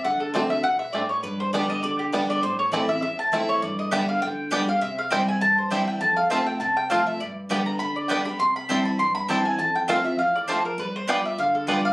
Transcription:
0.05 steel-string acoustic guitar D3, mandolin F#5
0.20 mandolin A4
0.34 steel-string acoustic guitar D3 A3 C4 F#4, five-string banjo A3 C4 D4, mandolin C5
0.50 mandolin E5
0.63 steel-string acoustic guitar B2, mandolin F#5
0.79 mandolin E5
0.93 steel-string acoustic guitar A2, five-string banjo A3 C4 D4, mandolin D5
1.09 mandolin C#5
1.23 steel-string acoustic guitar G2, mandolin B4
1.40 mandolin C5
1.53 steel-string acoustic guitar D3 G3 B3 G4, five-string banjo G3 B3 D4, mandolin D5
1.70 mandolin D#5
1.83 steel-string acoustic guitar D3, mandolin D5
1.99 mandolin G4
2.12 steel-string acoustic guitar D3 G3 B3 G4, five-string banjo G3 B3 D4, mandolin B4
2.30 mandolin D5
2.43 steel-string acoustic guitar A2, mandolin C5
2.59 mandolin C#5
2.72 steel-string acoustic guitar E3 A3 C4 E4, five-string banjo A3 C4 E4, mandolin D5
2.88 steel-string acoustic guitar C4 E4, mandolin E5
3.02 steel-string acoustic guitar E2, mandolin E5
3.19 mandolin A5
3.32 steel-string acoustic guitar E3 A3 C4 E4, five-string banjo A3 C4 E4, mandolin E5
3.49 mandolin C#5
3.62 steel-string acoustic guitar G2, mandolin D5
3.79 mandolin D#5
3.91 steel-string acoustic guitar D3 G3 B3 G4, five-string banjo G3 B3 D4, mandolin B3 G4 D5 E5 G5
4.09 mandolin F5
4.22 steel-string acoustic guitar D3, mandolin G5
4.51 steel-string acoustic guitar D3 G3 B3 G4, five-string banjo G3 B3 D4, mandolin B3 G4 D5 G5
4.68 steel-string acoustic guitar B3 G4, mandolin F5
4.81 steel-string acoustic guitar C3, mandolin E5
4.98 mandolin F5
5.11 steel-string acoustic guitar E3 G3 C4 E4, five-string banjo G3 C4 E4, mandolin C4 E4 C5 G5
5.28 mandolin G#5
5.41 steel-string acoustic guitar G2, mandolin A5
5.58 mandolin C5
5.70 steel-string acoustic guitar E3 G3 C4 E4, five-string banjo G3 C4 E4, mandolin C4 E4 C5 E5 G5
5.87 mandolin G5
6.01 steel-string acoustic guitar F2, mandolin A5
6.17 mandolin F5
6.30 steel-string acoustic guitar F3 A3 C4 F4, five-string banjo A3 C4 F4, mandolin C4 F4 C5 E5 A5
6.46 mandolin G5
6.60 steel-string acoustic guitar C3, mandolin A5
6.77 mandolin G5
6.90 steel-string acoustic guitar F3 A3 C4 F4, five-string banjo A3 C4 F4, mandolin C4 F4 C5 F5 A5
7.07 mandolin E5
7.20 steel-string acoustic guitar G2, mandolin D5
7.49 steel-string acoustic guitar D3 G3 B3 G4, five-string banjo G3 B3 D4, mandolin B3 G4 D5 G5
7.66 mandolin A#5
7.79 steel-string acoustic guitar D3, mandolin B5
7.96 mandolin D5
8.08 steel-string acoustic guitar D3 G3 B3 G4, five-string banjo G3 B3 D4, mandolin B3 G4 D5 G5
8.25 steel-string acoustic guitar B3 G4, mandolin B5
8.39 steel-string acoustic guitar C3, mandolin C6
8.56 mandolin B5
8.69 steel-string acoustic guitar E3 G3 C4 E4, five-string banjo G3 C4 E4, mandolin C4 E4 C5 G5 A5
8.85 mandolin B5
8.99 steel-string acoustic guitar G2, mandolin C6
9.15 mandolin B5
9.28 steel-string acoustic guitar E3 G3 C4 E4, five-string banjo G3 C4 E4, mandolin C4 E4 C5 G5 A5
9.45 mandolin G#5
9.59 steel-string acoustic guitar F2, mandolin A5
9.75 mandolin G5
9.88 steel-string acoustic guitar F3 A3 C4 F4, five-string banjo A3 C4 F4, mandolin C4 F4 C5 F5 A5
10.04 steel-string acoustic guitar C4 F4, mandolin E5
10.19 steel-string acoustic guitar E3, mandolin F5
10.36 mandolin D5
10.48 steel-string acoustic guitar F3, five-string banjo A3 C4 F4, mandolin C4 F4 C5 A5
10.65 mandolin A#4
10.78 steel-string acoustic guitar G3, mandolin B4
10.96 mandolin C5
11.07 steel-string acoustic guitar G3 B3 F4, five-string banjo G3 B3 D4, mandolin B3 F4 B4 D5 G5
11.26 mandolin E5
11.38 steel-string acoustic guitar D3, mandolin F5
11.55 mandolin A4
11.67 steel-string acoustic guitar G3 B3 F4, five-string banjo G3 B3 D4, mandolin B3 F4 B4 D5 G5
11.85 mandolin F5

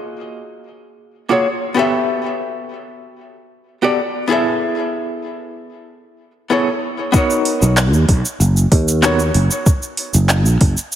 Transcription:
Already playing: hollow-body jazz guitar A#3 F4 F#4 G#4 D#5
1.29 hollow-body jazz guitar A#3 F4 F#4 G#4 C#5
1.74 hollow-body jazz guitar B3 F#4 G4 A4
1.79 hollow-body jazz guitar E5
3.82 hollow-body jazz guitar B3 F#4 G4 A4 D5
4.28 hollow-body jazz guitar B3 E4 G#4 A4
4.32 hollow-body jazz guitar E5
6.50 hollow-body jazz guitar B3 E4 G#4 A4 C#5
7.12 hollow-body jazz guitar B3 D#4 F#4 A#4, kick, shaker
7.17 hollow-body jazz guitar C#5
7.30 shaker
7.45 open hi-hat
7.62 fretless electric bass B1, shaker
7.77 clap, shaker
7.93 fretless electric bass D#2, shaker
8.09 fretless electric bass B1, kick, open hi-hat
8.25 shaker
8.40 fretless electric bass F#1, shaker
8.57 shaker
8.72 fretless electric bass D#2, kick, open hi-hat
8.88 shaker
9.02 hollow-body jazz guitar B3 D#4 F#4 A#4 C#5, clap, shaker
9.19 shaker
9.34 fretless electric bass F#1, open hi-hat
9.51 shaker
9.66 kick, shaker
9.82 shaker
9.97 open hi-hat
10.14 fretless electric bass F#1, shaker
10.29 clap, shaker
10.46 fretless electric bass A#1, shaker
10.61 fretless electric bass F#1, kick, open hi-hat
10.77 shaker
10.92 shaker

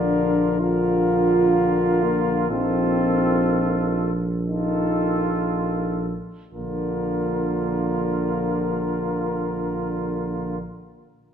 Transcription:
Already playing: tuba A#1, trombone D3, french horn D4, flugelhorn F4, cornet A#4
0.60 trombone D3, flugelhorn F4, french horn F4, cornet A#4
2.03 french horn A#3
2.50 tuba A#1, trombone D#3, french horn C4, flugelhorn F4, cornet A4
4.47 trombone D#3, french horn D#4, flugelhorn F4, cornet A4
6.52 tuba A#1, trombone D3, french horn A#3, flugelhorn F4, cornet A#4

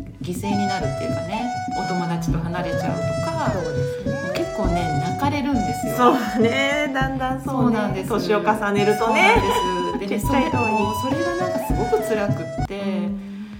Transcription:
0.06 taiko low-mid, taiko high
0.21 taiko low-mid, taiko high
0.36 taiko low-mid, taiko high
0.44 dizi A5
0.51 dizi F#5, taiko low-mid, taiko high
0.65 taiko low-mid, taiko high
0.80 dizi E5, taiko, taiko low-mid, taiko high
0.95 taiko low-mid, taiko high
1.09 taiko, taiko low-mid, taiko high
1.24 taiko high
1.33 dizi A5
1.38 dizi F#5, taiko high
1.53 taiko low-mid, taiko high
1.68 dizi F#5, taiko high
1.84 taiko high
1.99 taiko high
2.13 taiko high
2.28 taiko, taiko low-mid, taiko mid, taiko high
2.43 taiko low-mid, taiko mid, taiko high
2.51 dizi E5
2.58 dizi C#5, taiko high
2.73 taiko low-mid, taiko mid, taiko high
2.81 dizi F#5
2.87 dizi E5, taiko low-mid, taiko mid, taiko high
3.02 taiko low-mid, taiko mid, taiko high
3.17 taiko low-mid, taiko mid, taiko high
3.32 taiko low-mid, taiko mid, taiko high
3.46 dizi B4, taiko, taiko low-mid, taiko mid, taiko high
3.62 taiko high
3.76 taiko low-mid, taiko mid, taiko high
3.91 taiko high
4.05 dizi C#5, taiko low-mid, taiko mid, taiko high
4.21 taiko high
4.35 dizi E5, taiko low-mid, taiko mid, taiko high
4.64 dizi F#5, taiko, taiko low-mid, taiko high
4.79 taiko low-mid
4.94 taiko low-mid, taiko high
5.09 taiko low-mid, taiko high
5.23 taiko low-mid, taiko high
5.52 dizi F#5, taiko, taiko low-mid, taiko high
5.67 taiko low-mid, taiko high
5.76 dizi F#5
5.83 dizi E5, taiko high
6.05 dizi A5
6.11 dizi F#5, taiko high
6.40 dizi E5, taiko low-mid, taiko high
6.72 taiko high
6.86 taiko high
7.00 taiko, taiko mid, taiko high
7.15 taiko mid
7.29 taiko mid, taiko high
7.45 taiko mid, taiko high
7.59 taiko mid, taiko high
7.89 taiko, taiko mid, taiko high
8.04 taiko mid, taiko high
8.18 taiko high
8.48 taiko high
8.77 dizi F#5, taiko mid, taiko high
9.06 dizi A5, taiko high
9.21 taiko high
9.35 dizi B5, taiko, taiko low-mid, taiko high
9.65 taiko high
9.80 taiko high
9.95 taiko high
10.23 dizi B5, taiko, taiko low-mid, taiko high
10.38 taiko high
10.52 dizi A5, taiko low-mid, taiko high
10.81 dizi B5, taiko low-mid, taiko high
10.97 taiko low-mid
11.11 dizi C#5, taiko low-mid, taiko high
11.40 dizi E5, taiko low-mid, taiko high
11.56 taiko high
11.62 dizi A5
11.69 dizi F#5, taiko, taiko low-mid, taiko mid, taiko high
11.99 dizi E5, taiko high
12.15 taiko high
12.28 dizi E5, taiko low-mid, taiko mid, taiko high
12.58 dizi F#5, taiko, taiko low-mid, taiko mid, taiko high

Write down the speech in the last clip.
犠牲になるっていうかねお友達と離れちゃうとか、そうですね。結構ね泣かれるんですよ。そうね。だんだんそうね。なんです。年を重ねるとそうねなんです。でねそれそれがなんかすごく辛くって、うん